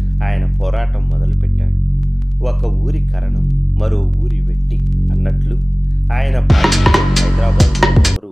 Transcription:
0, 0, Header, 1, 3, 480
1, 0, Start_track
1, 0, Tempo, 500000
1, 7836, End_track
2, 0, Start_track
2, 0, Title_t, "Detuned saw bass"
2, 0, Program_c, 0, 39
2, 0, Note_on_c, 0, 30, 82
2, 6224, Note_off_c, 0, 30, 0
2, 6239, Note_on_c, 0, 30, 92
2, 7836, Note_off_c, 0, 30, 0
2, 7836, End_track
3, 0, Start_track
3, 0, Title_t, "Drums"
3, 6239, Note_on_c, 9, 36, 120
3, 6240, Note_on_c, 9, 49, 101
3, 6335, Note_off_c, 9, 36, 0
3, 6336, Note_off_c, 9, 49, 0
3, 6375, Note_on_c, 9, 37, 62
3, 6452, Note_on_c, 9, 42, 60
3, 6452, Note_on_c, 9, 69, 72
3, 6471, Note_off_c, 9, 37, 0
3, 6548, Note_off_c, 9, 42, 0
3, 6548, Note_off_c, 9, 69, 0
3, 6586, Note_on_c, 9, 37, 55
3, 6587, Note_on_c, 9, 36, 62
3, 6664, Note_off_c, 9, 37, 0
3, 6664, Note_on_c, 9, 37, 106
3, 6664, Note_on_c, 9, 42, 32
3, 6683, Note_off_c, 9, 36, 0
3, 6760, Note_off_c, 9, 37, 0
3, 6760, Note_off_c, 9, 42, 0
3, 6878, Note_on_c, 9, 42, 57
3, 6878, Note_on_c, 9, 69, 72
3, 6974, Note_off_c, 9, 42, 0
3, 6974, Note_off_c, 9, 69, 0
3, 7296, Note_on_c, 9, 36, 110
3, 7296, Note_on_c, 9, 42, 62
3, 7296, Note_on_c, 9, 69, 75
3, 7392, Note_off_c, 9, 36, 0
3, 7392, Note_off_c, 9, 42, 0
3, 7392, Note_off_c, 9, 69, 0
3, 7439, Note_on_c, 9, 42, 33
3, 7513, Note_on_c, 9, 37, 105
3, 7535, Note_off_c, 9, 42, 0
3, 7609, Note_off_c, 9, 37, 0
3, 7645, Note_on_c, 9, 36, 105
3, 7726, Note_on_c, 9, 42, 61
3, 7726, Note_on_c, 9, 69, 77
3, 7741, Note_off_c, 9, 36, 0
3, 7822, Note_off_c, 9, 42, 0
3, 7822, Note_off_c, 9, 69, 0
3, 7836, End_track
0, 0, End_of_file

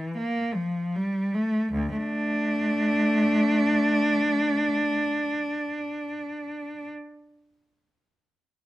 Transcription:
0, 0, Header, 1, 2, 480
1, 0, Start_track
1, 0, Key_signature, -1, "minor"
1, 0, Tempo, 1558442
1, 535, Time_signature, 3, 2, 24, 8
1, 535, Tempo, 1500000
1, 2748, End_track
2, 0, Start_track
2, 0, Title_t, "Cello"
2, 0, Program_c, 0, 42
2, 0, Note_on_c, 0, 52, 45
2, 53, Note_off_c, 0, 52, 0
2, 53, Note_on_c, 0, 58, 53
2, 168, Note_off_c, 0, 58, 0
2, 168, Note_on_c, 0, 53, 42
2, 292, Note_off_c, 0, 53, 0
2, 295, Note_on_c, 0, 55, 46
2, 414, Note_on_c, 0, 57, 45
2, 417, Note_off_c, 0, 55, 0
2, 533, Note_on_c, 0, 38, 55
2, 534, Note_off_c, 0, 57, 0
2, 609, Note_on_c, 0, 57, 46
2, 609, Note_on_c, 0, 62, 57
2, 612, Note_off_c, 0, 38, 0
2, 1551, Note_off_c, 0, 57, 0
2, 2179, Note_off_c, 0, 62, 0
2, 2748, End_track
0, 0, End_of_file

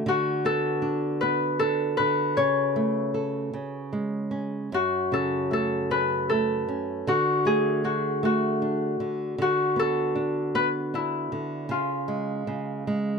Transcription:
0, 0, Header, 1, 3, 480
1, 0, Start_track
1, 0, Tempo, 772201
1, 35, Time_signature, 6, 3, 24, 8
1, 1955, Tempo, 786370
1, 3875, Tempo, 773196
1, 8154, End_track
2, 0, Start_track
2, 0, Title_t, "Harp"
2, 0, Program_c, 0, 46
2, 0, Note_on_c, 0, 68, 75
2, 52, Note_on_c, 0, 66, 81
2, 265, Note_off_c, 0, 68, 0
2, 284, Note_on_c, 0, 69, 81
2, 751, Note_on_c, 0, 71, 80
2, 989, Note_off_c, 0, 69, 0
2, 991, Note_on_c, 0, 69, 84
2, 1222, Note_off_c, 0, 71, 0
2, 1225, Note_on_c, 0, 71, 90
2, 1472, Note_on_c, 0, 73, 80
2, 1566, Note_off_c, 0, 66, 0
2, 2349, Note_off_c, 0, 69, 0
2, 2488, Note_off_c, 0, 71, 0
2, 2653, Note_off_c, 0, 73, 0
2, 2930, Note_on_c, 0, 66, 81
2, 3170, Note_on_c, 0, 69, 77
2, 3410, Note_off_c, 0, 69, 0
2, 3412, Note_on_c, 0, 69, 81
2, 3643, Note_on_c, 0, 71, 85
2, 3875, Note_off_c, 0, 69, 0
2, 3878, Note_on_c, 0, 69, 81
2, 4364, Note_off_c, 0, 66, 0
2, 4367, Note_on_c, 0, 66, 77
2, 4604, Note_on_c, 0, 68, 79
2, 4642, Note_off_c, 0, 69, 0
2, 4838, Note_off_c, 0, 66, 0
2, 4841, Note_on_c, 0, 66, 72
2, 4912, Note_off_c, 0, 71, 0
2, 5089, Note_off_c, 0, 66, 0
2, 5091, Note_on_c, 0, 66, 80
2, 5813, Note_off_c, 0, 66, 0
2, 5816, Note_on_c, 0, 66, 79
2, 6016, Note_off_c, 0, 68, 0
2, 6050, Note_on_c, 0, 69, 81
2, 6520, Note_on_c, 0, 71, 89
2, 6583, Note_off_c, 0, 71, 0
2, 6767, Note_on_c, 0, 64, 71
2, 7239, Note_on_c, 0, 65, 66
2, 7277, Note_off_c, 0, 64, 0
2, 7277, Note_off_c, 0, 66, 0
2, 7413, Note_off_c, 0, 69, 0
2, 8154, Note_off_c, 0, 65, 0
2, 8154, End_track
3, 0, Start_track
3, 0, Title_t, "Nylon-string guitar"
3, 0, Program_c, 1, 24
3, 38, Note_on_c, 1, 50, 63
3, 279, Note_on_c, 1, 59, 50
3, 510, Note_on_c, 1, 62, 45
3, 754, Note_off_c, 1, 59, 0
3, 762, Note_on_c, 1, 59, 49
3, 988, Note_off_c, 1, 62, 0
3, 996, Note_on_c, 1, 62, 46
3, 1232, Note_off_c, 1, 50, 0
3, 1240, Note_on_c, 1, 50, 44
3, 1455, Note_off_c, 1, 59, 0
3, 1460, Note_off_c, 1, 62, 0
3, 1469, Note_off_c, 1, 50, 0
3, 1475, Note_on_c, 1, 49, 63
3, 1715, Note_on_c, 1, 57, 50
3, 1954, Note_on_c, 1, 69, 37
3, 2175, Note_off_c, 1, 49, 0
3, 2182, Note_off_c, 1, 57, 0
3, 2187, Note_off_c, 1, 69, 0
3, 2193, Note_on_c, 1, 49, 54
3, 2432, Note_on_c, 1, 56, 43
3, 2666, Note_on_c, 1, 61, 41
3, 2896, Note_off_c, 1, 49, 0
3, 2903, Note_off_c, 1, 56, 0
3, 2906, Note_off_c, 1, 61, 0
3, 2918, Note_on_c, 1, 42, 59
3, 3159, Note_on_c, 1, 49, 44
3, 3398, Note_on_c, 1, 57, 40
3, 3640, Note_on_c, 1, 61, 47
3, 3881, Note_off_c, 1, 57, 0
3, 3889, Note_on_c, 1, 57, 43
3, 4092, Note_off_c, 1, 49, 0
3, 4113, Note_off_c, 1, 61, 0
3, 4120, Note_on_c, 1, 61, 44
3, 4333, Note_off_c, 1, 42, 0
3, 4350, Note_off_c, 1, 57, 0
3, 4353, Note_off_c, 1, 61, 0
3, 4361, Note_on_c, 1, 50, 66
3, 4597, Note_on_c, 1, 57, 48
3, 4839, Note_on_c, 1, 62, 43
3, 5071, Note_off_c, 1, 57, 0
3, 5079, Note_on_c, 1, 57, 47
3, 5313, Note_off_c, 1, 62, 0
3, 5320, Note_on_c, 1, 62, 47
3, 5551, Note_off_c, 1, 50, 0
3, 5558, Note_on_c, 1, 50, 49
3, 5776, Note_off_c, 1, 57, 0
3, 5784, Note_off_c, 1, 62, 0
3, 5788, Note_off_c, 1, 50, 0
3, 5795, Note_on_c, 1, 50, 65
3, 6030, Note_on_c, 1, 59, 48
3, 6274, Note_on_c, 1, 62, 43
3, 6510, Note_off_c, 1, 59, 0
3, 6518, Note_on_c, 1, 59, 47
3, 6753, Note_off_c, 1, 62, 0
3, 6760, Note_on_c, 1, 62, 43
3, 6990, Note_off_c, 1, 50, 0
3, 6998, Note_on_c, 1, 50, 47
3, 7209, Note_off_c, 1, 59, 0
3, 7218, Note_off_c, 1, 62, 0
3, 7224, Note_off_c, 1, 50, 0
3, 7227, Note_on_c, 1, 49, 56
3, 7469, Note_on_c, 1, 56, 45
3, 7705, Note_off_c, 1, 49, 0
3, 7713, Note_on_c, 1, 49, 47
3, 7954, Note_off_c, 1, 56, 0
3, 7961, Note_on_c, 1, 56, 51
3, 8154, Note_off_c, 1, 49, 0
3, 8154, Note_off_c, 1, 56, 0
3, 8154, End_track
0, 0, End_of_file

